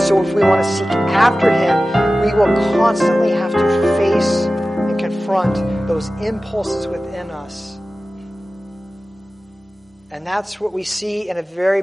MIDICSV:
0, 0, Header, 1, 2, 480
1, 0, Start_track
1, 0, Key_signature, 0, "major"
1, 0, Tempo, 508044
1, 404, Time_signature, 3, 2, 24, 8
1, 2330, Tempo, 552486
1, 3770, Tempo, 657174
1, 4730, Tempo, 601202
1, 5690, Tempo, 591133
1, 7610, Tempo, 571429
1, 9783, End_track
2, 0, Start_track
2, 0, Title_t, "Grand piano"
2, 0, Program_c, 0, 0
2, 0, Note_on_c, 0, 52, 32
2, 0, Note_on_c, 0, 55, 33
2, 0, Note_on_c, 0, 60, 35
2, 0, Note_on_c, 0, 65, 45
2, 0, Note_on_c, 0, 74, 63
2, 362, Note_off_c, 0, 52, 0
2, 365, Note_off_c, 0, 55, 0
2, 367, Note_off_c, 0, 60, 0
2, 371, Note_off_c, 0, 65, 0
2, 390, Note_on_c, 0, 76, 72
2, 399, Note_off_c, 0, 74, 0
2, 399, Note_on_c, 0, 43, 46
2, 401, Note_on_c, 0, 67, 55
2, 578, Control_c, 0, 64, 127
2, 832, Note_off_c, 0, 67, 0
2, 849, Note_on_c, 0, 77, 61
2, 850, Note_off_c, 0, 43, 0
2, 852, Note_on_c, 0, 52, 31
2, 858, Note_on_c, 0, 55, 30
2, 859, Note_off_c, 0, 76, 0
2, 864, Note_on_c, 0, 69, 47
2, 866, Note_on_c, 0, 60, 33
2, 1082, Note_on_c, 0, 79, 60
2, 1087, Note_off_c, 0, 69, 0
2, 1096, Note_off_c, 0, 77, 0
2, 1099, Note_on_c, 0, 70, 47
2, 1309, Note_off_c, 0, 52, 0
2, 1312, Note_off_c, 0, 55, 0
2, 1316, Note_off_c, 0, 60, 0
2, 1333, Note_off_c, 0, 70, 0
2, 1335, Note_on_c, 0, 76, 67
2, 1339, Note_on_c, 0, 52, 31
2, 1342, Note_off_c, 0, 79, 0
2, 1347, Note_on_c, 0, 55, 33
2, 1348, Note_on_c, 0, 60, 37
2, 1348, Note_on_c, 0, 67, 47
2, 1362, Control_c, 0, 64, 0
2, 1585, Note_off_c, 0, 67, 0
2, 1590, Note_on_c, 0, 79, 68
2, 1596, Note_off_c, 0, 76, 0
2, 1600, Note_on_c, 0, 70, 51
2, 1800, Note_off_c, 0, 52, 0
2, 1805, Note_off_c, 0, 55, 0
2, 1805, Note_off_c, 0, 60, 0
2, 1826, Note_off_c, 0, 70, 0
2, 1834, Note_on_c, 0, 77, 74
2, 1837, Note_on_c, 0, 36, 48
2, 1838, Note_off_c, 0, 79, 0
2, 1843, Note_on_c, 0, 68, 53
2, 2008, Control_c, 0, 64, 127
2, 2295, Note_off_c, 0, 68, 0
2, 2311, Note_off_c, 0, 36, 0
2, 2316, Note_on_c, 0, 76, 58
2, 2323, Note_on_c, 0, 53, 32
2, 2323, Note_on_c, 0, 67, 46
2, 2324, Note_off_c, 0, 77, 0
2, 2327, Note_on_c, 0, 56, 31
2, 2329, Note_on_c, 0, 60, 34
2, 2342, Control_c, 0, 64, 0
2, 2545, Note_off_c, 0, 67, 0
2, 2558, Note_off_c, 0, 76, 0
2, 2558, Note_on_c, 0, 74, 58
2, 2569, Note_on_c, 0, 65, 45
2, 2768, Note_off_c, 0, 53, 0
2, 2769, Note_off_c, 0, 56, 0
2, 2770, Note_off_c, 0, 60, 0
2, 2788, Note_off_c, 0, 65, 0
2, 2794, Note_on_c, 0, 72, 65
2, 2800, Note_on_c, 0, 53, 32
2, 2801, Note_on_c, 0, 65, 49
2, 2802, Note_off_c, 0, 74, 0
2, 2806, Note_on_c, 0, 56, 32
2, 2806, Note_on_c, 0, 60, 35
2, 3241, Note_off_c, 0, 53, 0
2, 3243, Note_off_c, 0, 65, 0
2, 3244, Note_off_c, 0, 56, 0
2, 3244, Note_off_c, 0, 60, 0
2, 3262, Note_on_c, 0, 68, 63
2, 3273, Note_off_c, 0, 72, 0
2, 3277, Note_on_c, 0, 41, 42
2, 3277, Note_on_c, 0, 60, 49
2, 3454, Control_c, 0, 64, 127
2, 3500, Note_off_c, 0, 60, 0
2, 3509, Note_off_c, 0, 68, 0
2, 3512, Note_on_c, 0, 74, 58
2, 3516, Note_on_c, 0, 65, 46
2, 3752, Note_off_c, 0, 65, 0
2, 3755, Note_off_c, 0, 41, 0
2, 3768, Note_off_c, 0, 74, 0
2, 3768, Note_on_c, 0, 72, 45
2, 3776, Note_on_c, 0, 53, 28
2, 3779, Note_on_c, 0, 65, 33
2, 3782, Note_on_c, 0, 56, 31
2, 3784, Note_on_c, 0, 60, 31
2, 4212, Note_off_c, 0, 53, 0
2, 4215, Note_off_c, 0, 56, 0
2, 4216, Note_off_c, 0, 60, 0
2, 4242, Note_on_c, 0, 53, 28
2, 4242, Note_on_c, 0, 60, 30
2, 4245, Note_on_c, 0, 56, 28
2, 4251, Control_c, 0, 64, 0
2, 4471, Note_off_c, 0, 65, 0
2, 4495, Note_off_c, 0, 72, 0
2, 4704, Note_off_c, 0, 53, 0
2, 4704, Note_off_c, 0, 60, 0
2, 4705, Note_off_c, 0, 56, 0
2, 4728, Note_on_c, 0, 72, 40
2, 4729, Note_on_c, 0, 36, 34
2, 4735, Note_on_c, 0, 43, 33
2, 4900, Control_c, 0, 64, 127
2, 5687, Note_on_c, 0, 64, 27
2, 5704, Note_on_c, 0, 67, 25
2, 5708, Note_off_c, 0, 72, 0
2, 5720, Note_on_c, 0, 72, 28
2, 8416, Note_off_c, 0, 36, 0
2, 8422, Note_off_c, 0, 43, 0
2, 8835, Note_off_c, 0, 64, 0
2, 8844, Note_off_c, 0, 67, 0
2, 8852, Note_off_c, 0, 72, 0
2, 9415, Control_c, 0, 64, 0
2, 9783, End_track
0, 0, End_of_file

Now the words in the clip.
so, if we want to seek after him, we will constantly have to face and confront those impulses within us. And that's what we see in a very